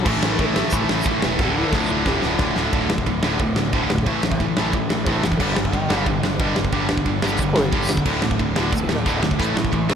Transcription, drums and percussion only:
0.06 kick loud
0.06 crash loud
0.23 snare loud
0.39 kick loud
0.39 ride medium
0.56 snare loud
0.73 kick loud
0.73 ride medium
0.89 snare loud
1.06 kick loud
1.06 ride medium
1.22 snare loud
1.39 kick loud
1.39 snare medium
1.73 kick loud
1.73 snare medium
2.06 kick loud
2.06 snare medium
2.22 snare medium
2.39 kick loud
2.39 snare loud
2.56 snare loud
2.73 kick loud
2.73 ride medium
2.90 snare loud
2.98 kick loud
3.06 kick medium
3.06 ride medium
3.23 snare loud
3.39 kick loud
3.39 ride medium
3.56 snare loud
3.73 kick loud
3.73 ride medium
3.90 snare loud
3.98 kick medium
4.06 kick loud
4.06 ride medium
4.23 snare loud
4.32 kick loud
4.40 kick medium
4.40 ride medium
4.57 snare loud
4.73 kick loud
4.73 ride medium
4.90 snare loud
5.06 kick loud
5.06 ride medium
5.24 snare loud
5.32 kick medium
5.40 kick loud
5.40 crash loud
5.56 snare loud
5.65 kick medium
5.73 kick medium
5.73 ride medium
5.90 snare loud
6.06 kick loud
6.06 ride medium
6.23 snare loud
6.40 kick loud
6.40 ride medium
6.56 snare loud
6.64 kick medium
6.72 kick loud
6.72 ride medium
6.89 snare loud
6.98 kick medium
7.06 kick medium
7.06 ride medium
7.22 snare loud
7.39 kick loud
7.39 ride medium
7.56 snare loud
7.72 kick loud
7.72 ride medium
7.89 snare loud
7.97 kick medium
8.06 kick loud
8.06 crash loud
8.22 snare loud
8.31 kick medium
8.39 kick medium
8.39 ride medium
8.56 snare loud
8.73 kick loud
8.73 ride medium
8.89 snare loud
9.06 kick loud
9.06 ride medium
9.23 snare loud
9.31 kick medium
9.40 kick loud
9.40 ride medium
9.57 snare loud
9.65 kick medium
9.73 kick medium
9.73 ride medium
9.90 snare loud

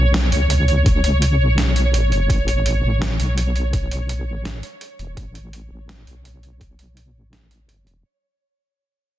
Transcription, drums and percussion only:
0.14 snare loud
0.14 closed hi-hat medium
0.32 closed hi-hat medium
0.50 closed hi-hat medium
0.68 closed hi-hat soft
0.86 kick loud
0.86 closed hi-hat medium
1.04 closed hi-hat medium
1.22 closed hi-hat medium
1.58 snare loud
1.58 closed hi-hat medium
1.76 closed hi-hat medium
1.94 closed hi-hat medium
2.12 closed hi-hat soft
2.30 kick loud
2.30 closed hi-hat medium
2.48 closed hi-hat medium
2.66 closed hi-hat medium
3.02 snare loud
3.02 closed hi-hat medium
3.20 closed hi-hat medium
3.38 closed hi-hat medium
3.56 closed hi-hat soft
3.73 kick loud
3.73 closed hi-hat medium
3.91 closed hi-hat medium
4.09 closed hi-hat medium
4.45 snare loud
4.45 closed hi-hat medium
4.63 closed hi-hat medium
4.81 closed hi-hat medium
4.99 closed hi-hat soft
5.17 kick loud
5.17 closed hi-hat medium
5.35 closed hi-hat medium
5.53 closed hi-hat medium
5.89 snare loud
5.89 closed hi-hat medium
6.07 closed hi-hat medium
6.25 closed hi-hat medium
6.43 closed hi-hat soft
6.61 kick loud
6.61 closed hi-hat medium
6.79 closed hi-hat medium
6.97 closed hi-hat medium
7.33 snare loud
7.33 closed hi-hat medium
7.51 closed hi-hat medium
7.69 closed hi-hat medium
7.87 closed hi-hat soft

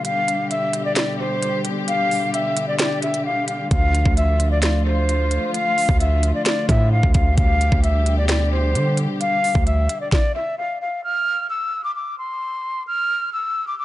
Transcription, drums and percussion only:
0.05 closed hi-hat medium
0.28 closed hi-hat medium
0.51 closed hi-hat medium
0.73 closed hi-hat medium
0.96 finger snap medium
0.96 snare loud
0.96 closed hi-hat medium
1.43 closed hi-hat medium
1.65 closed hi-hat medium
1.88 closed hi-hat medium
2.11 open hi-hat medium
2.34 closed hi-hat medium
2.57 closed hi-hat medium
2.79 finger snap medium
2.79 snare loud
2.79 closed hi-hat medium
3.02 closed hi-hat medium
3.14 closed hi-hat soft
3.48 closed hi-hat medium
3.71 kick loud
3.71 closed hi-hat medium
3.95 closed hi-hat medium
4.06 kick medium
4.17 closed hi-hat medium
4.40 closed hi-hat medium
4.62 finger snap medium
4.62 snare loud
4.62 closed hi-hat medium
5.09 closed hi-hat medium
5.31 closed hi-hat medium
5.54 closed hi-hat medium
5.78 open hi-hat medium
5.89 kick medium
6.00 closed hi-hat medium
6.23 closed hi-hat medium
6.46 finger snap medium
6.46 snare loud
6.46 closed hi-hat medium
6.69 kick medium
6.69 closed hi-hat medium
7.03 kick loud
7.14 kick loud
7.14 closed hi-hat medium
7.38 kick loud
7.38 closed hi-hat medium
7.61 closed hi-hat medium
7.72 kick medium
7.84 closed hi-hat medium
8.06 closed hi-hat medium
8.29 finger snap medium
8.29 snare loud
8.29 closed hi-hat medium
8.75 closed hi-hat medium
8.97 closed hi-hat medium
9.21 closed hi-hat medium
9.44 open hi-hat medium
9.55 kick medium
9.67 closed hi-hat medium
9.89 closed hi-hat medium
10.12 kick loud
10.12 snare medium

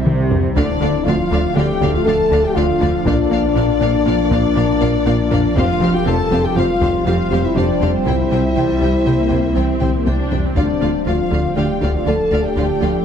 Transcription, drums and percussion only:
0.06 taiko mid medium
0.31 taiko low loud
0.56 taiko loud
1.81 taiko medium
2.81 taiko low soft
3.05 taiko loud
4.31 taiko medium
5.31 taiko low soft
5.56 taiko medium
6.81 taiko medium
7.81 taiko low soft
8.06 taiko medium
9.31 taiko medium
9.81 taiko mid medium
10.06 taiko high medium
10.31 taiko low medium
10.56 taiko medium
11.81 taiko medium

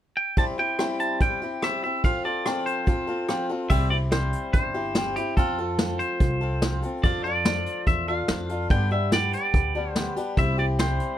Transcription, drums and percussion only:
0.37 kick medium
0.37 closed hi-hat soft
0.79 cross-stick loud
0.79 closed hi-hat soft
1.00 closed hi-hat medium
1.20 kick medium
1.20 closed hi-hat medium
1.62 cross-stick loud
1.62 closed hi-hat medium
2.04 kick medium
2.04 closed hi-hat soft
2.46 cross-stick loud
2.46 closed hi-hat medium
2.66 closed hi-hat medium
2.87 kick medium
2.87 closed hi-hat medium
3.29 cross-stick medium
3.29 closed hi-hat soft
3.70 kick loud
3.70 crash medium
4.12 snare loud
4.12 closed hi-hat medium
4.33 closed hi-hat medium
4.54 kick loud
4.54 closed hi-hat medium
4.95 snare loud
4.95 closed hi-hat medium
5.16 closed hi-hat medium
5.37 kick medium
5.37 closed hi-hat medium
5.79 snare loud
5.79 closed hi-hat medium
5.99 closed hi-hat medium
6.20 kick loud
6.20 closed hi-hat medium
6.62 snare loud
6.62 closed hi-hat medium
6.83 closed hi-hat medium
7.04 kick loud
7.04 closed hi-hat medium
7.45 snare loud
7.45 closed hi-hat medium
7.66 closed hi-hat medium
7.87 kick medium
7.87 closed hi-hat medium
8.28 snare medium
8.28 closed hi-hat medium
8.49 closed hi-hat medium
8.70 kick loud
8.70 closed hi-hat medium
9.12 snare medium
9.12 closed hi-hat medium
9.33 closed hi-hat medium
9.54 kick loud
9.54 closed hi-hat medium
9.96 snare medium
9.96 closed hi-hat medium
10.17 closed hi-hat medium
10.37 kick loud
10.37 closed hi-hat medium
10.79 snare loud
10.79 closed hi-hat medium
11.00 closed hi-hat medium

